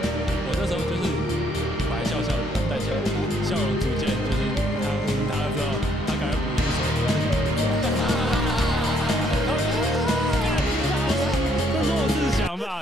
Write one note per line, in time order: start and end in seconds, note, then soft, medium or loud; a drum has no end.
0.00 0.37 D#1 medium
0.00 0.29 D#3 medium
0.00 1.03 D#3 medium
0.00 0.27 G3 medium
0.00 0.78 G3 medium
0.00 1.04 A#3 medium
0.00 0.27 D#4 medium
0.00 2.52 D#4 medium
0.00 2.53 A#4 medium
0.00 0.39 D5 loud
0.00 2.52 G5 medium
0.00 2.52 D6 medium
0.00 snare loud
0.00 closed hi-hat medium
0.27 1.56 G3 medium
0.27 1.54 D#4 medium
0.27 kick medium
0.27 closed hi-hat medium
0.51 0.71 D#1 medium
0.51 1.80 D#2 medium
0.51 0.76 C5 loud
0.51 kick loud
0.51 closed hi-hat medium
0.74 1.30 G3 medium
0.74 1.02 A#4 loud
0.78 0.96 D#1 medium
0.78 2.05 A#2 medium
0.78 closed hi-hat medium
1.00 2.05 D#3 medium
1.00 1.26 G4 loud
1.00 closed hi-hat medium
1.05 1.22 D#1 medium
1.05 snare loud
1.24 1.51 F4 medium
1.29 1.46 D#1 medium
1.29 2.04 G3 medium
1.29 1.80 A#3 medium
1.29 closed hi-hat medium
1.49 2.02 G4 loud
1.55 1.72 D#1 medium
1.55 2.31 G3 medium
1.55 2.31 D#4 medium
1.55 closed hi-hat medium
1.80 1.97 C2 medium
1.80 2.56 A#3 medium
1.80 kick medium
1.80 closed hi-hat medium
2.00 2.40 D5 medium
2.05 2.39 A#1 medium
2.05 2.56 D#3 medium
2.05 2.59 G3 medium
2.05 snare loud
2.05 closed hi-hat medium
2.30 2.59 G3 medium
2.30 3.57 D#4 medium
2.30 kick medium
2.30 closed hi-hat medium
2.52 2.72 G#1 medium
2.52 3.82 G#2 medium
2.52 6.54 G#3 medium
2.52 2.79 C5 loud
2.52 6.54 D#5 medium
2.52 6.54 G5 medium
2.52 kick loud
2.52 closed hi-hat medium
2.56 6.54 C6 loud
2.77 3.05 D#3 medium
2.77 3.03 A#4 medium
2.77 closed hi-hat medium
2.81 2.98 G#1 medium
2.81 3.32 G#3 medium
3.01 3.29 G4 medium
3.05 3.22 G#1 medium
3.05 4.07 D#3 medium
3.05 snare loud
3.05 closed hi-hat medium
3.27 3.51 F4 medium
3.27 closed hi-hat medium
3.32 3.49 G#1 medium
3.32 4.07 G#3 medium
3.32 3.83 C4 medium
3.52 3.78 G4 medium
3.56 3.74 G#1 medium
3.56 4.33 G#3 medium
3.56 4.31 D#4 medium
3.56 closed hi-hat medium
3.77 4.04 A#4 medium
3.81 3.98 F1 medium
3.81 5.08 C4 medium
3.81 kick medium
3.81 closed hi-hat medium
4.03 4.42 C5 medium
4.07 4.41 G#1 medium
4.07 4.82 D#3 medium
4.07 4.82 G#3 medium
4.07 snare loud
4.07 closed hi-hat medium
4.32 5.58 G#3 medium
4.32 5.57 D#4 medium
4.32 kick medium
4.32 closed hi-hat medium
4.55 4.74 G#1 medium
4.55 4.79 D5 loud
4.55 kick loud
4.55 closed hi-hat medium
4.60 5.84 G#2 medium
4.78 5.06 C5 medium
4.82 5.00 G#1 medium
4.82 5.08 D#3 medium
4.82 5.32 G#3 medium
4.82 closed hi-hat medium
5.04 5.34 G#4 medium
5.04 closed hi-hat medium
5.08 5.25 G#1 medium
5.08 6.08 D#3 medium
5.08 snare loud
5.32 5.50 G#1 medium
5.32 6.07 G#3 medium
5.32 5.84 C4 medium
5.32 6.08 G4 medium
5.32 closed hi-hat medium
5.57 5.75 G#1 medium
5.57 6.32 G#3 medium
5.57 6.33 D#4 medium
5.57 closed hi-hat medium
5.71 snare soft
5.83 6.00 F1 medium
5.83 6.59 C4 medium
5.83 kick medium
5.83 closed hi-hat medium
6.07 6.42 D2 medium
6.07 6.58 D#3 medium
6.07 6.58 G#3 medium
6.07 snare loud
6.07 closed hi-hat medium
6.32 6.58 G#3 medium
6.32 6.59 D#4 medium
6.32 kick medium
6.32 closed hi-hat medium
6.56 6.82 D#1 loud
6.56 8.58 D#2 medium
6.56 7.08 A#2 medium
6.56 6.86 D#3 medium
6.56 6.85 G3 loud
6.56 10.53 A#4 medium
6.56 10.54 D#5 medium
6.56 10.54 G5 medium
6.56 10.54 C6 loud
6.56 kick loud
6.56 crash loud
6.60 6.84 A#3 loud
6.60 6.82 D#4 loud
6.71 closed hi-hat soft
6.83 7.07 D#1 medium
6.83 7.08 D#3 medium
6.83 7.09 G3 medium
6.83 7.10 A#3 medium
6.83 7.11 D#4 medium
6.83 closed hi-hat medium
6.96 closed hi-hat medium
7.05 7.32 G1 medium
7.05 7.37 D#3 medium
7.05 7.31 D#5 loud
7.05 closed hi-hat medium
7.09 7.36 G3 medium
7.09 7.35 A#3 medium
7.09 7.34 D#4 medium
7.09 snare loud
7.21 closed hi-hat soft
7.29 7.56 D#1 medium
7.29 7.58 C#5 loud
7.29 kick medium
7.29 closed hi-hat medium
7.34 8.07 D#3 medium
7.34 8.08 G3 medium
7.34 8.10 A#3 medium
7.34 8.10 D#4 medium
7.46 closed hi-hat soft
7.56 7.81 G#1 medium
7.56 8.33 D#2 loud
7.56 8.34 A#2 medium
7.56 8.06 D#3 loud
7.56 8.07 G3 loud
7.56 8.08 A#3 loud
7.56 8.08 D#4 loud
7.56 7.83 D#5 loud
7.56 closed hi-hat loud
7.81 8.07 D#1 medium
7.81 8.10 C5 loud
7.81 closed hi-hat medium
7.96 snare soft
7.96 closed hi-hat soft
8.08 8.32 D#1 loud
8.08 8.35 D#3 medium
8.08 8.34 G3 medium
8.08 8.34 A#3 medium
8.08 8.32 D#4 medium
8.08 8.46 A#4 medium
8.08 snare loud
8.08 closed hi-hat loud
8.33 8.57 A#1 medium
8.33 8.56 D#2 medium
8.33 8.58 A#2 medium
8.33 8.59 D#3 medium
8.33 8.59 G3 medium
8.33 8.60 A#3 medium
8.33 8.60 D#4 medium
8.33 kick loud
8.33 closed hi-hat medium
8.47 closed hi-hat soft
8.58 8.82 D#1 loud
8.58 9.08 D#2 medium
8.58 9.09 A#2 medium
8.58 8.86 D#3 loud
8.58 8.85 G3 loud
8.58 8.83 A#3 loud
8.58 8.83 D#4 loud
8.58 kick loud
8.58 closed hi-hat loud
8.84 9.07 D#1 medium
8.84 9.06 D#3 medium
8.84 9.08 G3 medium
8.84 9.09 A#3 medium
8.84 9.09 D#4 medium
8.84 closed hi-hat medium
8.96 closed hi-hat soft
9.07 9.32 G1 medium
9.07 9.34 D#3 medium
9.07 9.33 G3 medium
9.07 9.32 A#3 medium
9.07 9.31 D#4 medium
9.07 9.33 D#5 loud
9.07 snare loud
9.07 closed hi-hat loud
9.21 closed hi-hat medium
9.31 9.57 D#1 medium
9.31 10.08 G3 medium
9.31 10.09 A#3 medium
9.31 10.10 D#4 medium
9.31 9.58 C#5 medium
9.31 kick loud
9.31 closed hi-hat medium
9.35 10.07 D#3 medium
9.57 9.82 G#1 medium
9.57 10.33 D#2 medium
9.57 10.33 A#2 loud
9.57 10.05 D#3 loud
9.57 10.07 G3 medium
9.57 10.07 A#3 loud
9.57 10.08 D#4 loud
9.57 9.81 D#5 loud
9.57 closed hi-hat loud
9.71 closed hi-hat soft
9.80 10.07 D#1 medium
9.80 10.08 F5 loud
9.80 closed hi-hat medium
10.07 10.32 D#1 medium
10.07 10.35 D#3 medium
10.07 10.34 G3 medium
10.07 10.33 A#3 medium
10.07 10.45 D#5 loud
10.07 snare loud
10.07 closed hi-hat loud
10.11 10.33 D#4 medium
10.33 10.57 A#1 loud
10.33 10.59 D#2 medium
10.33 10.57 A#2 medium
10.33 10.59 D#3 medium
10.33 10.58 G3 medium
10.33 10.58 A#3 medium
10.33 10.57 D#4 medium
10.33 kick loud
10.33 closed hi-hat medium
10.46 closed hi-hat medium
10.57 10.82 C#2 medium
10.57 11.09 C#3 medium
10.57 11.10 G#3 medium
10.57 10.87 C#4 medium
10.57 12.47 G#4 medium
10.57 12.47 C#5 medium
10.57 12.47 F5 medium
10.57 12.47 C#6 loud
10.57 kick loud
10.57 crash loud
10.62 10.86 F4 loud
10.62 10.84 G#4 loud
10.71 closed hi-hat medium
10.84 11.07 C#2 medium
10.84 11.11 F4 medium
10.84 11.12 G#4 medium
10.84 closed hi-hat medium
10.88 11.10 C#4 medium
10.97 closed hi-hat medium
11.07 11.32 F1 medium
11.07 12.08 G#3 medium
11.07 11.32 C#5 loud
11.07 snare loud
11.07 closed hi-hat loud
11.12 11.37 C#4 medium
11.12 11.34 F4 medium
11.12 11.34 G#4 medium
11.22 closed hi-hat soft
11.31 11.57 C#2 medium
11.31 12.10 G#4 medium
11.31 11.57 C5 loud
11.31 kick loud
11.31 closed hi-hat medium
11.36 12.09 C#4 medium
11.36 12.10 F4 medium
11.46 closed hi-hat soft
11.57 11.82 F1 medium
11.57 12.33 C#3 loud
11.57 12.05 G#3 loud
11.57 12.06 C#4 medium
11.57 12.07 F4 loud
11.57 12.08 G#4 loud
11.57 11.82 C#5 loud
11.57 closed hi-hat medium
11.81 12.06 C#2 medium
11.81 12.06 A#4 loud
11.81 closed hi-hat medium
11.96 snare soft
11.96 closed hi-hat medium
12.05 12.31 C#2 medium
12.05 12.47 G#3 medium
12.05 12.44 G#4 medium
12.09 12.35 C#4 medium
12.09 12.34 F4 medium
12.09 12.32 G#4 medium
12.09 snare loud
12.09 closed hi-hat loud
12.33 12.47 G#1 medium
12.33 12.47 C#3 medium
12.33 12.47 G#3 medium
12.33 12.47 C#4 medium
12.33 12.47 F4 medium
12.33 12.47 G#4 medium
12.33 kick loud
12.33 closed hi-hat medium